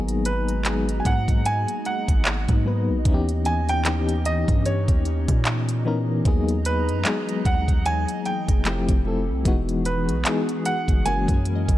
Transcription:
Already playing: G#1 F#3 G#3 A#3 B3 D#4 F#4 G#4 D#5 A#5
0.09 closed hi-hat
0.25 B4, closed hi-hat
0.48 closed hi-hat
0.65 F#3 G#3 B3 D#4 G#4, clap, closed hi-hat
0.89 closed hi-hat
1.00 G#5
1.05 G#2 F#5, kick, closed hi-hat
1.28 kick, closed hi-hat
1.45 G#5, closed hi-hat
1.68 closed hi-hat
1.85 F#5, closed hi-hat
2.08 G#1, kick, closed hi-hat
2.25 clap, closed hi-hat
2.49 G#2, kick, closed hi-hat
2.65 F#3 A#3 B3 D#4 B4
2.89 B1
3.05 D#2 E3 B3 C#4 D#4 E4 G4, kick, closed hi-hat
3.14 G4
3.29 closed hi-hat
3.45 D#5 G#5, closed hi-hat
3.69 G5, closed hi-hat
3.85 E3 B3 C#4 D#4 G4, clap, closed hi-hat
4.09 closed hi-hat
4.25 D#5, closed hi-hat
4.48 G2, kick, closed hi-hat
4.66 C#5, closed hi-hat
4.88 D#2, kick, closed hi-hat
5.05 closed hi-hat
5.28 A#2, kick, closed hi-hat
5.45 clap, closed hi-hat
5.69 closed hi-hat
5.85 E3 B3 C#4 D#4 A#4
6.25 D#2 F#3 A#3 B3 D#4 G#4 D#5 A#5, kick, closed hi-hat
6.49 closed hi-hat
6.65 B4, closed hi-hat
6.89 F#2, closed hi-hat
7.05 F#3 G#3 B3 D#4 G#4, clap, closed hi-hat
7.29 closed hi-hat
7.45 D#2 F#5, kick, closed hi-hat
7.68 kick, closed hi-hat
7.86 C#5 G#5, closed hi-hat
8.08 closed hi-hat
8.25 G5, closed hi-hat
8.48 F1, kick, closed hi-hat
8.65 F3 A3 C4 E4 G4 A4, clap, closed hi-hat
8.89 F1, kick, closed hi-hat
9.05 F3 A3 C4 E4 A4
9.29 C2
9.45 E1 E3 G#3 B3 D#4 F#4 G#4, kick, closed hi-hat
9.69 closed hi-hat
9.85 B4, closed hi-hat
10.09 B1, closed hi-hat
10.25 E3 G#3 B3 D#4 G#4, clap, closed hi-hat
10.49 closed hi-hat
10.65 F#5, closed hi-hat
10.88 F#1, kick, closed hi-hat
11.05 E3 F#3 G#3 A#3 C#4 E4 F#4 A#4 G#5, closed hi-hat
11.28 F#2, kick, closed hi-hat
11.34 C#5
11.45 closed hi-hat
11.55 D#5
11.69 F#1, kick, closed hi-hat

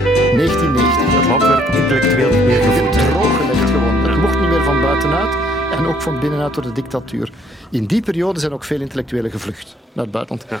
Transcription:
Already playing: G1
0.05 B4
0.15 D3 F3 B3 D4 G4
0.37 A4
0.46 D2 D3 F3 B3 D4 G4
0.77 D3 F3 B3 D4 F4 G4
0.97 B3 D4 G4
1.01 G4
1.07 D2 D3 F3 C4 F4
1.12 D4 A4
1.40 D3 F3 C4 D4 A4 E5
1.59 D5
1.69 A1 D3 C4
1.73 F3 D4 A4
1.90 C5
2.02 D3 F3 C4 D4 A4
2.19 C4 D4 A4 B4
2.30 G1 D3 F3 B3 D4 G4
2.50 A4
2.62 D3 F3 B3 D4 G4
2.87 F4
2.92 D2 D3 F3 B3 D4 G4
3.16 G4
3.23 D3 F3 B3 D4 F4 G4
3.41 B3 D4 G4
3.54 C2 C3 G3 B3 E4 G4
3.58 G4

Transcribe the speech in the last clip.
1990. Het land werd intellectueel niet meer gevoed. Drooggelegd ja. gewoon. Het mocht niet meer van buitenuit en ook van binnenuit door de dictatuur. In die periode zijn ook veel intellectuelen gevlucht naar het buitenland.